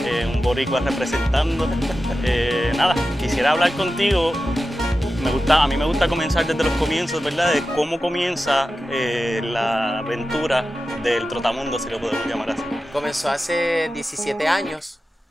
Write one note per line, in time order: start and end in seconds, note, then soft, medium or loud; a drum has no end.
0.00 7.73 C#3 medium
0.00 7.73 A#3 medium
0.00 0.43 F4 medium
0.11 0.19 C#4 medium
0.11 snare soft
0.11 high conga medium
0.21 0.29 F1 medium
0.21 ride medium
0.34 0.42 G#3 medium
0.34 kick medium
0.43 0.50 A#3 medium
0.43 7.76 A#4 medium
0.43 kick loud
0.43 ride medium
0.43 high bongo medium
0.66 0.78 C#4 medium
0.66 ride medium
0.66 high conga medium
0.80 0.86 A#1 loud
0.80 0.88 C#4 medium
0.90 snare loud
0.90 ride medium
1.03 snare soft
1.12 1.53 A#1 medium
1.12 1.19 A#3 medium
1.12 1.26 C#4 medium
1.12 1.25 F4 medium
1.12 1.26 A#4 loud
1.12 ride medium
1.26 kick medium
1.26 high conga medium
1.35 1.42 G#3 medium
1.35 kick loud
1.35 ride medium
1.35 high bongo medium
1.49 snare soft
1.59 2.45 F1 medium
1.59 1.71 C#4 medium
1.59 ride medium
1.59 low conga medium
1.72 1.80 A#3 medium
1.72 ride soft
1.82 snare loud
1.82 ride loud
1.95 high conga medium
2.04 2.11 A#3 loud
2.04 ride medium
2.27 2.34 G#3 medium
2.27 kick loud
2.27 ride medium
2.27 high bongo medium
2.51 2.85 C#4 medium
2.51 ride medium
2.51 high bongo soft
2.51 high conga medium
2.63 2.70 A#1 loud
2.73 snare loud
2.73 ride medium
2.87 2.95 A#3 medium
2.96 3.36 A#1 medium
2.96 3.03 A#3 loud
2.96 3.09 C#4 medium
2.96 3.09 F4 medium
2.96 3.09 A#4 loud
2.96 snare loud
2.96 ride medium
2.96 low conga medium
3.09 snare soft
3.09 high conga medium
3.19 3.41 G#3 medium
3.19 ride medium
3.32 snare loud
3.32 ride medium
3.42 3.77 C#4 medium
3.42 snare soft
3.55 3.61 C#4 medium
3.55 3.61 F4 medium
3.55 3.61 A#4 medium
3.55 ride medium
3.65 snare medium
3.65 ride medium
3.77 4.00 F4 loud
3.77 snare soft
3.77 high conga medium
3.88 ride medium
4.01 4.09 A#3 medium
4.11 4.17 A#3 medium
4.11 kick loud
4.11 ride medium
4.11 high bongo medium
4.33 4.45 C#4 medium
4.33 ride medium
4.33 high conga medium
4.46 4.53 A#1 loud
4.46 4.54 C#4 medium
4.56 snare loud
4.56 ride medium
4.70 snare soft
4.79 5.19 A#1 medium
4.79 4.86 A#3 loud
4.79 4.92 C#4 medium
4.79 4.92 F4 medium
4.79 4.92 A#4 loud
4.79 ride medium
4.92 kick medium
4.92 high conga medium
5.02 5.08 G#3 medium
5.02 kick loud
5.02 ride medium
5.02 high bongo medium
5.16 snare soft
5.25 6.11 F1 medium
5.25 5.37 C#4 medium
5.25 snare loud
5.25 ride medium
5.25 low conga medium
5.38 5.46 A#3 medium
5.38 ride soft
5.47 snare loud
5.47 ride medium
5.61 high conga medium
5.70 5.77 A#3 loud
5.70 ride medium
5.93 6.00 G#3 medium
5.93 snare loud
5.93 ride medium
5.93 high bongo medium
6.07 snare soft
6.07 high bongo medium
6.16 6.52 C#4 medium
6.16 ride medium
6.16 high bongo soft
6.16 high conga medium
6.30 6.36 A#1 loud
6.30 kick medium
6.39 snare loud
6.39 ride medium
6.53 6.61 A#3 medium
6.62 6.85 A#1 medium
6.62 6.69 A#3 loud
6.62 6.75 C#4 loud
6.62 6.75 F4 medium
6.62 6.75 A#4 loud
6.62 snare medium
6.62 ride medium
6.62 low conga medium
6.69 snare medium
6.69 ride medium
6.75 snare medium
6.75 ride medium
6.75 high conga medium
6.80 snare medium
6.80 ride medium
6.85 6.97 G#3 medium
6.85 ride medium
6.99 ride soft
7.09 7.15 A#4 medium
7.09 ride medium
7.22 snare soft
7.31 ride medium
7.44 7.54 C#4 medium
7.44 7.53 C#4 medium
7.44 7.54 F4 medium
7.44 7.54 A#4 medium
7.44 high conga medium
7.54 7.65 F4 medium
7.54 snare loud
7.54 ride medium
7.67 7.76 C#4 medium
7.67 7.75 C#4 medium
7.67 7.76 F4 medium
7.67 7.76 D#5 medium
7.77 13.23 C#3 medium
7.77 13.23 A#3 medium
7.77 7.84 A#3 medium
7.77 13.23 F4 medium
7.77 ride medium
8.00 8.12 C#4 medium
8.00 ride medium
8.13 8.21 C#4 medium
8.23 ride medium
8.36 snare soft
8.46 8.52 A#3 medium
8.46 8.58 C#4 medium
8.46 8.58 F4 medium
8.46 8.58 A#4 medium
8.46 ride medium
8.69 8.75 G#3 medium
8.69 ride medium
8.81 snare soft
8.92 9.04 C#4 medium
8.92 ride medium
9.04 9.13 A#3 medium
9.04 ride soft
9.15 ride medium
9.38 9.44 A#3 medium
9.38 ride medium
9.60 9.67 G#3 medium
9.60 ride medium
9.83 10.18 C#4 medium
9.83 ride medium
10.06 ride medium
10.19 10.28 A#3 medium
10.29 10.35 A#3 medium
10.29 10.42 C#4 medium
10.29 10.42 F4 medium
10.29 10.42 A#4 medium
10.29 ride medium
10.52 10.74 G#3 medium
10.52 ride medium
10.65 ride soft
10.75 11.09 C#4 medium
10.75 ride medium
10.88 10.94 C#4 medium
10.88 10.94 F4 medium
10.88 10.94 A#4 medium
10.88 snare soft
10.97 ride medium
11.11 11.32 F4 medium
11.20 ride medium
11.34 11.42 A#3 medium
11.44 11.50 A#3 medium
11.44 ride medium
11.66 11.78 C#4 medium
11.66 ride medium
11.79 11.87 C#4 medium
11.89 ride medium
12.03 snare soft
12.12 12.19 A#3 medium
12.12 12.25 C#4 medium
12.12 12.25 F4 medium
12.12 12.25 A#4 loud
12.12 snare medium
12.12 ride medium
12.24 snare medium
12.24 ride medium
12.35 12.42 G#3 medium
12.35 snare medium
12.35 ride medium
12.48 snare medium
12.48 ride medium
12.58 12.70 C#4 medium
12.58 snare loud
12.58 ride medium
12.71 12.79 A#3 medium
12.71 snare medium
12.71 ride medium
12.81 ride medium
13.04 13.10 A#3 medium
13.04 ride medium
13.27 13.33 G#3 medium
13.50 13.85 C#4 medium
13.86 13.94 A#3 medium
13.96 14.02 A#3 medium
14.18 14.40 G#3 medium
14.41 14.76 C#4 medium
14.64 snare medium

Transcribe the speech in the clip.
Eh, un boricua representando. Eh, nada, quisiera hablar contigo. Me gusta, a mí me gusta comenzar desde los comienzos, ¿verdad? De cómo comienza eh, la aventura del Trotamundo, si lo podemos llamar así. Comenzó hace 17 años